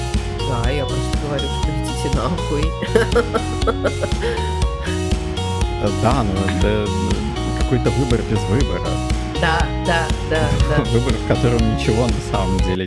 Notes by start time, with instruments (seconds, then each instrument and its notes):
Already playing: clean electric guitar F4 G#4
0.14 fingered electric bass F#1, kick, snare, closed hi-hat
0.39 fingered electric bass G#1, clean electric guitar F#4 A#4, open hi-hat
0.64 clean electric guitar F#4 B4, kick, closed hi-hat
0.89 fingered electric bass B1, clean electric guitar D#4 F#4, open hi-hat
1.13 kick, snare, closed hi-hat
1.38 fingered electric bass C#2, clean electric guitar F#4 A#4, open hi-hat
1.63 fingered electric bass B1, clean electric guitar D#4 G#4, kick, closed hi-hat
1.88 clean electric guitar F#4 A#4, open hi-hat
2.13 fingered electric bass F#1, kick, snare
2.37 fingered electric bass A#1, clean electric guitar G#4 B4, open hi-hat
2.63 clean electric guitar A#4 C#5, kick, closed hi-hat
2.87 fingered electric bass A#1, clean electric guitar F#4 A#4, open hi-hat
3.12 fingered electric bass F#1, clean electric guitar D#4 G#4, kick, snare, closed hi-hat
3.37 fingered electric bass F1, clean electric guitar D#4 F#4, open hi-hat
3.62 fingered electric bass F#1, clean electric guitar C#4 F#4, kick, closed hi-hat
3.87 clean electric guitar F4 G#4, open hi-hat
4.12 fingered electric bass C#2, kick, snare, closed hi-hat
4.37 fingered electric bass D#2, clean electric guitar F#4 A#4, open hi-hat
4.62 fingered electric bass C#2, clean electric guitar A#4 C#5, kick, closed hi-hat
4.86 fingered electric bass F2, clean electric guitar D#4 F#4, open hi-hat
5.11 fingered electric bass D#2, kick, snare, closed hi-hat
5.37 fingered electric bass F#2, clean electric guitar F#4 A#4, open hi-hat
5.61 fingered electric bass F#1, clean electric guitar F4 G#4, kick, closed hi-hat
5.86 clean electric guitar D#4 F#4, open hi-hat
6.11 fingered electric bass C#2, kick, snare, closed hi-hat
6.36 fingered electric bass F2, clean electric guitar D#4 F#4, open hi-hat
6.61 clean electric guitar F#4 A#4, kick, closed hi-hat
6.86 fingered electric bass F2, clean electric guitar F#4 A#4, open hi-hat
7.10 fingered electric bass C#2, clean electric guitar F4 G#4, kick, snare, closed hi-hat
7.36 fingered electric bass A#1, clean electric guitar D#4 F#4, open hi-hat
7.61 fingered electric bass B1, clean electric guitar D#4 F#4, kick, closed hi-hat
7.86 clean electric guitar F4 G#4, open hi-hat
8.11 fingered electric bass F#1, kick, snare, closed hi-hat
8.35 fingered electric bass G#1, clean electric guitar F#4 A#4, open hi-hat
8.60 fingered electric bass F#1, clean electric guitar F#4 B4, kick, closed hi-hat
8.85 fingered electric bass B1, clean electric guitar D#4 F#4, open hi-hat
9.10 kick, snare, closed hi-hat
9.35 fingered electric bass C#2, clean electric guitar F#4 A#4, open hi-hat
9.60 fingered electric bass B1, clean electric guitar D#4 G#4, kick, closed hi-hat
9.85 clean electric guitar F#4 A#4, open hi-hat
10.10 fingered electric bass F#1, kick, snare, closed hi-hat
10.35 fingered electric bass A#1, clean electric guitar G#4 B4, open hi-hat
10.60 clean electric guitar A#4 C#5, kick, closed hi-hat
10.85 fingered electric bass A#1, clean electric guitar F#4 A#4, open hi-hat
11.09 clean electric guitar D#4 G#4, kick, snare, closed hi-hat
11.35 fingered electric bass B1, clean electric guitar D#4 F#4, open hi-hat
11.59 fingered electric bass C#2, clean electric guitar C#4 F4, kick, closed hi-hat
11.84 clean electric guitar F4 G#4, open hi-hat
12.09 fingered electric bass G#1, kick, snare, closed hi-hat
12.34 fingered electric bass A#1, clean electric guitar F#4 A#4, open hi-hat
12.59 fingered electric bass G#1, clean electric guitar G#4 B4, kick, closed hi-hat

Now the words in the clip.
да, я просто говорю, что идите нахуй. Э, Да, ну это э, какой-то выбор без выбора. Да, да, да, да. Выбор, в котором ничего на самом деле